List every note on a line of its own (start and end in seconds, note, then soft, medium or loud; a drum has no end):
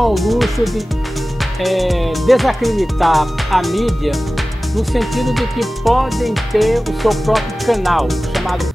0.00 0.87 C3 medium
0.00 0.87 F3 medium
0.00 0.87 G#3 medium
0.00 4.84 D#4 medium
0.00 0.87 F4 medium
0.00 0.42 C6 loud
0.06 0.26 C2 medium
0.06 0.39 D#4 medium
0.06 0.39 F4 medium
0.06 0.39 G#4 medium
0.16 0.30 F4 medium
0.16 open hi-hat medium
0.16 high conga loud
0.16 maracas loud
0.29 0.68 F1 loud
0.29 low conga loud
0.29 maracas medium
0.40 0.50 D#4 medium
0.40 0.50 F4 medium
0.40 0.49 G#4 medium
0.40 0.50 G#4 loud
0.40 kick loud
0.40 clap loud
0.40 closed hi-hat medium
0.40 high conga medium
0.40 low conga loud
0.40 maracas soft
0.55 closed hi-hat soft
0.66 0.78 D#1 loud
0.66 0.78 F4 medium
0.66 open hi-hat medium
0.66 high conga loud
0.66 maracas medium
0.79 closed hi-hat soft
0.79 maracas medium
0.91 1.51 D#1 medium
0.91 8.71 A#2 medium
0.91 8.71 D#3 medium
0.91 8.71 G3 medium
0.91 1.03 D#4 medium
0.91 1.26 D#4 medium
0.91 1.26 G4 medium
0.91 8.71 G4 medium
0.91 1.26 A#4 loud
0.91 1.15 A#5 medium
0.91 kick loud
0.91 closed hi-hat medium
0.91 high conga medium
0.91 maracas soft
1.05 clap medium
1.05 open hi-hat soft
1.16 1.29 D#4 medium
1.16 1.87 A#5 medium
1.16 open hi-hat medium
1.16 mid tom medium
1.16 maracas loud
1.29 1.63 D#4 medium
1.29 1.63 G4 medium
1.29 1.63 A#4 medium
1.29 mid tom medium
1.29 maracas medium
1.40 1.48 C#5 medium
1.40 kick loud
1.40 clap loud
1.40 closed hi-hat medium
1.40 maracas soft
1.55 closed hi-hat soft
1.65 1.74 D#4 medium
1.65 1.78 G4 loud
1.65 1.74 G4 medium
1.65 1.74 A#4 medium
1.65 open hi-hat medium
1.65 maracas medium
1.79 2.12 D#1 medium
1.79 closed hi-hat soft
1.79 maracas medium
1.89 2.02 A#4 medium
1.89 2.66 C6 loud
1.89 kick loud
1.89 closed hi-hat medium
1.89 high conga medium
1.89 maracas soft
2.04 2.37 D#4 medium
2.04 2.38 G4 medium
2.04 2.38 A#4 medium
2.04 low conga loud
2.15 2.26 A#1 medium
2.15 2.28 D#4 medium
2.15 open hi-hat medium
2.15 high conga loud
2.15 maracas loud
2.29 maracas medium
2.39 2.48 D#4 medium
2.39 2.47 G4 medium
2.39 2.48 G4 medium
2.39 2.48 A#4 loud
2.39 kick loud
2.39 clap loud
2.39 closed hi-hat medium
2.39 maracas soft
2.54 closed hi-hat soft
2.64 2.86 D#1 loud
2.64 2.77 D#4 medium
2.64 2.91 A#5 loud
2.64 open hi-hat medium
2.64 high conga loud
2.64 low conga medium
2.64 maracas medium
2.78 maracas medium
2.89 3.49 D#1 loud
2.89 3.02 D#4 medium
2.89 3.25 D#4 medium
2.89 3.25 G4 medium
2.89 3.25 A#4 loud
2.89 4.38 D#6 loud
2.89 kick loud
2.89 closed hi-hat medium
2.89 high conga medium
2.89 maracas soft
3.03 clap medium
3.03 open hi-hat soft
3.14 3.27 D#4 medium
3.14 open hi-hat medium
3.14 mid tom medium
3.14 maracas medium
3.27 3.61 D#4 medium
3.27 3.61 G4 medium
3.27 3.61 A#4 medium
3.27 maracas soft
3.39 3.46 C#5 medium
3.39 kick loud
3.39 clap loud
3.39 closed hi-hat medium
3.39 maracas soft
3.53 closed hi-hat soft
3.64 3.72 D#4 medium
3.64 3.76 G4 loud
3.64 3.72 G4 medium
3.64 3.72 A#4 medium
3.64 open hi-hat medium
3.64 low conga medium
3.64 maracas medium
3.77 3.98 D#1 loud
3.77 closed hi-hat soft
3.77 maracas soft
3.88 4.01 A#4 medium
3.88 kick loud
3.88 closed hi-hat medium
3.88 high conga medium
3.88 low conga medium
3.88 maracas soft
4.02 4.22 A#1 loud
4.02 4.36 D#4 medium
4.02 4.36 G4 medium
4.02 4.36 A#4 medium
4.13 4.26 D#4 medium
4.13 open hi-hat medium
4.13 high conga loud
4.13 maracas medium
4.26 4.47 D#1 loud
4.26 low conga loud
4.26 maracas soft
4.38 4.46 D#4 medium
4.38 4.46 G4 medium
4.38 4.46 A#4 loud
4.38 kick loud
4.38 clap loud
4.38 closed hi-hat medium
4.38 high conga medium
4.38 low conga medium
4.38 maracas soft
4.51 4.61 A#1 medium
4.51 closed hi-hat soft
4.63 4.84 C#2 loud
4.63 4.75 D#4 medium
4.63 open hi-hat medium
4.63 high conga loud
4.63 maracas medium
4.77 maracas medium
4.87 5.47 D#1 loud
4.87 5.00 D#4 medium
4.87 5.23 D#4 medium
4.87 8.71 F4 medium
4.87 5.23 G4 medium
4.87 5.23 A#4 loud
4.87 5.64 A#5 loud
4.87 kick loud
4.87 closed hi-hat medium
4.87 high conga medium
4.87 maracas soft
5.01 clap medium
5.01 open hi-hat soft
5.12 5.26 D#4 medium
5.12 open hi-hat medium
5.12 mid tom medium
5.12 maracas medium
5.26 5.60 D#4 medium
5.26 5.59 G4 medium
5.26 5.59 A#4 medium
5.26 mid tom medium
5.26 maracas soft
5.37 5.45 C#5 medium
5.37 kick loud
5.37 clap loud
5.37 closed hi-hat medium
5.37 maracas soft
5.51 closed hi-hat soft
5.61 5.70 D#4 medium
5.61 5.74 G4 loud
5.61 5.70 G4 medium
5.61 5.70 A#4 medium
5.61 5.89 C6 loud
5.61 open hi-hat medium
5.61 maracas medium
5.76 6.09 D#1 medium
5.76 closed hi-hat soft
5.76 maracas soft
5.86 5.99 A#4 medium
5.86 6.36 A#5 loud
5.86 kick loud
5.86 closed hi-hat medium
5.86 high conga medium
5.86 maracas soft
6.01 6.34 D#4 medium
6.01 6.34 G4 medium
6.01 6.34 A#4 medium
6.01 low conga loud
6.11 6.23 A#1 medium
6.11 6.25 D#4 medium
6.11 open hi-hat medium
6.11 high conga loud
6.11 maracas medium
6.25 maracas medium
6.36 6.45 D#4 medium
6.36 6.44 G4 medium
6.36 6.45 G4 medium
6.36 6.45 A#4 loud
6.36 6.83 G5 loud
6.36 kick loud
6.36 clap loud
6.36 closed hi-hat medium
6.36 maracas soft
6.51 closed hi-hat soft
6.61 6.83 D#1 loud
6.61 6.73 D#4 medium
6.61 open hi-hat medium
6.61 high conga loud
6.61 low conga medium
6.61 maracas medium
6.75 maracas soft
6.86 7.46 D#1 medium
6.86 6.98 D#4 medium
6.86 7.21 D#4 medium
6.86 7.21 G4 medium
6.86 7.21 A#4 loud
6.86 8.31 G5 loud
6.86 closed hi-hat medium
6.86 high conga medium
6.86 maracas soft
7.00 clap medium
7.00 open hi-hat soft
7.11 7.24 D#4 medium
7.11 open hi-hat loud
7.11 mid tom medium
7.11 maracas medium
7.24 7.58 D#4 medium
7.24 7.58 G4 medium
7.24 7.58 A#4 medium
7.24 closed hi-hat soft
7.24 mid tom medium
7.24 maracas medium
7.36 7.43 C#5 medium
7.36 clap loud
7.36 closed hi-hat medium
7.36 maracas soft
7.50 closed hi-hat soft
7.60 7.69 D#4 medium
7.60 7.73 G4 loud
7.60 7.68 G4 medium
7.60 7.68 A#4 medium
7.60 open hi-hat medium
7.60 low conga medium
7.60 maracas medium
7.74 7.94 D#1 loud
7.74 closed hi-hat soft
7.74 maracas medium
7.85 7.97 A#4 medium
7.85 closed hi-hat medium
7.85 high conga medium
7.85 low conga medium
7.85 maracas soft
7.98 8.19 A#1 loud
7.98 8.21 D#4 medium
7.98 8.21 G4 medium
7.98 8.21 A#4 medium
7.98 closed hi-hat soft
8.10 8.23 D#4 medium
8.10 open hi-hat medium
8.10 high conga loud
8.10 maracas medium
8.23 8.44 D#1 loud
8.23 8.34 D#4 medium
8.23 8.34 G4 medium
8.23 8.34 A#4 medium
8.23 closed hi-hat soft
8.23 low conga loud
8.23 maracas medium
8.34 8.48 A#3 loud
8.34 clap loud
8.34 closed hi-hat medium
8.34 high conga medium
8.34 low conga loud
8.34 maracas soft
8.49 8.58 A#1 medium
8.49 cross-stick medium
8.49 closed hi-hat soft
8.59 8.71 C#2 loud
8.59 8.71 D#4 medium
8.59 8.71 G4 medium
8.59 8.71 A#4 medium
8.59 cross-stick medium
8.59 open hi-hat medium
8.59 high conga loud
8.59 maracas medium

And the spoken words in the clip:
ao luxo de é, desacreditar a mídia no sentido de que podem ter o seu próprio canal, chamado